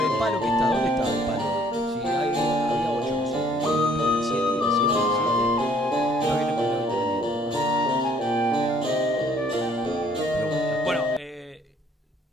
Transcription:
0.00 1.01 D#4 medium
0.00 1.01 G4 soft
0.00 1.02 C5 medium
0.00 0.28 C6 loud
0.08 0.40 A2 medium
0.08 0.39 A2 medium
0.26 0.40 A#5 medium
0.40 0.73 A#2 medium
0.40 0.71 A#2 medium
0.40 0.74 A5 loud
0.72 1.06 C3 medium
0.72 1.04 C3 medium
0.72 1.04 G5 loud
1.02 1.72 A#3 medium
1.02 2.31 F4 medium
1.02 2.31 A#4 medium
1.02 1.39 F5 medium
1.06 1.38 D3 medium
1.06 1.36 D3 medium
1.37 1.68 G3 medium
1.37 1.70 G3 medium
1.37 1.70 A#5 medium
1.71 2.03 A#3 medium
1.71 2.01 A#3 medium
2.03 2.35 F3 medium
2.03 2.33 F3 medium
2.03 2.37 G5 loud
2.33 2.68 D3 medium
2.33 2.65 D3 medium
2.33 3.59 A#3 medium
2.33 3.60 F4 medium
2.33 3.61 A#4 medium
2.33 3.31 G#5 loud
2.69 2.98 A#2 medium
2.69 3.03 A#2 medium
3.01 3.33 C3 medium
3.01 3.30 C3 medium
3.32 3.62 D3 medium
3.32 3.68 D3 medium
3.32 3.66 F5 medium
3.60 4.87 A#3 medium
3.60 4.88 D#4 medium
3.60 4.89 G4 medium
3.65 3.94 D#3 medium
3.65 3.98 D#3 medium
3.65 4.62 D#6 loud
3.98 4.29 A#2 medium
3.98 4.27 A#2 medium
4.30 4.64 G2 medium
4.30 4.59 G2 medium
4.61 4.94 A#2 medium
4.61 4.91 A#2 medium
4.61 4.93 D6 loud
4.88 5.22 G#3 medium
4.88 5.22 C4 medium
4.88 5.23 D#4 medium
4.93 5.23 G#2 medium
4.93 5.28 G#2 medium
4.93 6.18 G#4 medium
4.93 5.59 C6 loud
5.27 5.58 A#2 medium
5.27 5.55 A#2 medium
5.58 5.90 C3 medium
5.58 5.88 C3 medium
5.58 6.23 G#5 loud
5.91 6.25 D3 medium
5.91 6.20 D3 medium
6.21 6.56 D#3 medium
6.21 7.49 A#3 medium
6.21 7.49 D#4 medium
6.21 7.50 A#4 medium
6.21 6.87 G5 medium
6.25 6.53 D#3 medium
6.56 6.91 A#2 medium
6.56 6.86 A#2 medium
6.88 7.22 G2 medium
6.88 7.18 G2 medium
6.88 7.20 A#5 medium
7.21 7.53 A#2 medium
7.21 7.52 A#2 medium
7.51 7.87 D3 medium
7.51 8.79 A#3 medium
7.51 8.80 F4 medium
7.51 8.81 A#4 medium
7.51 7.99 A#5 loud
7.55 7.84 D3 medium
7.86 8.20 C3 medium
7.86 8.17 C3 medium
8.03 8.19 G#5 medium
8.18 8.50 A#2 medium
8.18 8.68 G5 loud
8.51 8.84 D3 medium
8.51 8.83 D3 medium
8.68 8.84 F5 medium
8.82 9.19 C3 medium
8.82 9.48 C4 medium
8.82 9.48 D#4 medium
8.82 9.49 G4 medium
8.82 9.34 D#5 medium
8.86 9.16 C3 medium
9.18 9.50 C2 medium
9.18 9.49 C2 medium
9.36 9.55 D5 medium
9.50 9.84 A#2 medium
9.50 9.82 A#2 medium
9.50 10.16 D4 medium
9.50 10.15 A#4 medium
9.50 9.63 F5 medium
9.61 9.71 G5 medium
9.69 9.79 F5 medium
9.78 9.88 G5 medium
9.85 10.18 F2 medium
9.85 10.15 F2 medium
9.85 9.97 F5 medium
9.95 10.05 G5 medium
10.03 10.22 F5 medium
10.15 10.49 D#3 medium
10.15 10.54 D#3 medium
10.15 11.17 D#4 soft
10.15 11.17 A#4 medium
10.21 11.17 D#5 loud
10.51 10.83 D3 medium
10.51 10.85 D3 medium
10.85 11.17 C3 medium

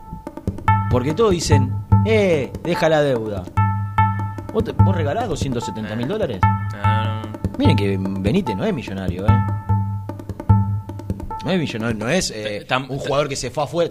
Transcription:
0.27 tabla te medium
0.37 tabla te medium
0.48 tabla ke medium
0.58 tabla te medium
0.68 tabla na medium
0.68 tabla ge medium
1.10 tabla te medium
1.20 tabla te medium
1.31 tabla ke soft
1.42 tabla te medium
1.52 tabla tin medium
1.52 tabla ge medium
1.92 tabla tin medium
1.92 tabla ge medium
2.33 tabla te medium
2.44 tabla te medium
2.55 tabla ke medium
2.65 tabla te medium
2.74 tabla tin medium
3.16 tabla te medium
3.26 tabla te medium
3.37 tabla ke medium
3.47 tabla te medium
3.57 tabla na medium
3.57 tabla ge medium
3.98 tabla na medium
3.98 tabla ge medium
4.19 tabla te medium
4.38 tabla te medium
4.49 tabla te medium
4.60 tabla ke medium
4.70 tabla te medium
4.79 tabla tin medium
4.79 tabla ge medium
5.21 tabla te medium
5.31 tabla te medium
5.42 tabla ke medium
5.52 tabla te medium
5.62 tabla tin medium
6.03 tabla te medium
6.13 tabla te medium
6.22 tabla ke medium
6.34 tabla te medium
6.43 tabla na medium
6.43 tabla ge medium
6.84 tabla na medium
6.84 tabla ge medium
7.05 tabla te medium
7.24 tabla te medium
7.34 tabla te medium
7.45 tabla ke medium
7.54 tabla te medium
7.65 tabla tin medium
7.65 tabla ge medium
8.05 tabla te medium
8.16 tabla te medium
8.27 tabla ke medium
8.36 tabla te medium
8.47 tabla tin medium
8.88 tabla te medium
8.98 tabla te medium
9.08 tabla ke medium
9.19 tabla te medium
9.28 tabla na medium
9.28 tabla ge medium
9.49 tabla te medium
9.69 tabla tin medium
9.69 tabla ge medium
10.09 tabla te medium
10.19 tabla te medium
10.29 tabla ke medium
10.40 tabla te medium
10.49 tabla tin loud
10.49 tabla ge medium
10.89 tabla te medium
10.99 tabla te medium
11.10 tabla ke medium
11.20 tabla te medium
11.31 tabla tin medium
11.70 tabla te medium
11.80 tabla te medium
11.91 tabla ke medium
12.01 tabla te medium

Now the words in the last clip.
Porque todos dicen, eh, deja la deuda. ¿Vos, te- vos regalás 270 mil Eh. dólares? No, no, no. Miren que Benítez no es millonario, ¿eh? No es millonario, no es eh, un jugador que se fue afuera.